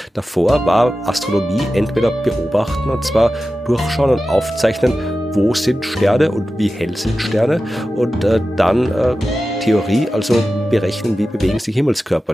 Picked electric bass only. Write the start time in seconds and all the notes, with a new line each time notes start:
0.49 A#1
1.59 C2
2.68 D2
3.77 D#2
4.87 F2
5.95 G2
7.05 A2
8.14 F2
9.22 A#2
10.33 G#2
11.40 G2